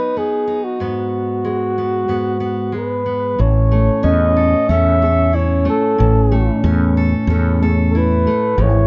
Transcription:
Already playing: steel-string acoustic guitar F#3 B3 D#4 B4, flugelhorn B4
0.17 steel-string acoustic guitar B3, flugelhorn G#4
0.47 steel-string acoustic guitar D#4
0.64 flugelhorn F#4
0.80 steel-string acoustic guitar G#2 B3
1.45 steel-string acoustic guitar G#3
1.78 steel-string acoustic guitar B3
2.08 steel-string acoustic guitar G#2 B3
2.40 steel-string acoustic guitar B3
2.72 steel-string acoustic guitar G#3
2.77 flugelhorn B4
3.06 steel-string acoustic guitar B3
3.39 fretless electric bass A1, steel-string acoustic guitar A2, felt piano E3, french horn C#4, flugelhorn C#5
3.72 steel-string acoustic guitar A3, felt piano A3
4.03 fretless electric bass E2, steel-string acoustic guitar C#4, felt piano C#4, flugelhorn D#5
4.37 steel-string acoustic guitar A4
4.69 fretless electric bass E2, felt piano A3, steel-string acoustic guitar C#4, flugelhorn E5
5.02 felt piano A3 C#4 G#4, steel-string acoustic guitar A4
5.33 steel-string acoustic guitar E4, flugelhorn C#5
5.65 steel-string acoustic guitar A3, felt piano A3
5.70 flugelhorn A4
5.98 fretless electric bass A1, steel-string acoustic guitar A2, felt piano E3
6.32 steel-string acoustic guitar A3, felt piano A3
6.64 fretless electric bass E2, felt piano C#4, steel-string acoustic guitar C#4
6.97 steel-string acoustic guitar A4
7.27 fretless electric bass E2, felt piano A3, steel-string acoustic guitar C#4
7.62 felt piano A3 C#4 G#4, steel-string acoustic guitar A4
7.91 steel-string acoustic guitar E4, flugelhorn A4
7.97 flugelhorn B4
8.26 felt piano A3, steel-string acoustic guitar A3
8.58 fretless electric bass G#1, steel-string acoustic guitar G#2, felt piano E3, french horn E4, flugelhorn C#5

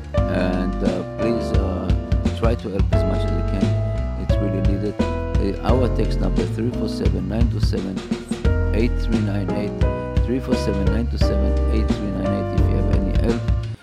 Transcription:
Already playing: upright bass D2
0.04 ride
0.14 upright bass G1, grand piano D5, kick, ride
0.18 grand piano F4
0.37 snare
0.53 ride
0.72 ride
0.85 upright bass B1, snare, hi-hat pedal, ride
1.19 upright bass D2, grand piano G3 A3 B3 E4 F4 D5, ride
1.41 ride
1.54 upright bass E2, kick, ride
1.90 kick, ride
2.12 kick
2.25 upright bass F2, snare, hi-hat pedal, ride
2.44 kick, snare
2.59 ride
2.79 kick, ride
2.93 upright bass F#1, grand piano G#3 A3 E4 G#4 E5, kick, ride
3.13 snare
3.28 ride
3.48 ride
3.61 upright bass G#1, snare, hi-hat pedal, ride
3.95 upright bass B1, ride
4.29 upright bass A1, grand piano E4 C#5, kick, ride
4.65 kick, ride
4.85 muted upright bass stroke, ride
4.99 upright bass E1, grand piano E4 B4, snare, hi-hat pedal, ride
5.35 kick, ride
5.56 ride
5.68 upright bass F1, grand piano B2 A3 D#4 C5, kick, ride
6.05 ride
6.24 ride
6.36 upright bass A1, snare, hi-hat pedal, ride
6.72 upright bass B1, grand piano A3 B3 D#4, ride
6.92 ride
7.05 upright bass C2, kick, ride
7.41 upright bass A1, kick, ride
7.63 kick
7.76 upright bass D#1, snare
7.96 snare
8.11 snare
8.31 snare
8.45 upright bass E1, grand piano D#4 A#4, kick, ride
8.80 ride
9.00 ride
9.12 upright bass G#1, snare, hi-hat pedal, ride
9.48 upright bass A#1, grand piano F#3 G#3 B3 D#4 G#4, ride
9.67 ride
9.81 upright bass B1, grand piano D#4 B4, kick, ride
10.17 kick, ride
10.52 upright bass C#2, grand piano D#4 B4, snare, hi-hat pedal, ride
10.72 snare
10.86 grand piano C#4 A#4, kick, ride
11.21 upright bass C2, grand piano D#3 A#3 D4 G4 D5, kick, ride
11.57 ride
11.76 ride
11.88 upright bass A#1, snare, hi-hat pedal, ride
12.24 upright bass G1, grand piano F4 D5, ride
12.58 upright bass F1, grand piano D#3 G3 A3 D4, kick, ride
12.93 kick, ride
13.15 kick
13.29 upright bass A1, snare, hi-hat pedal, ride
13.48 kick
13.63 ride

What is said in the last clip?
And uh, please uh, try to help as much as you can. It's really needed. Uh, our text number 347 927 8398 347 927 8398 if you have any help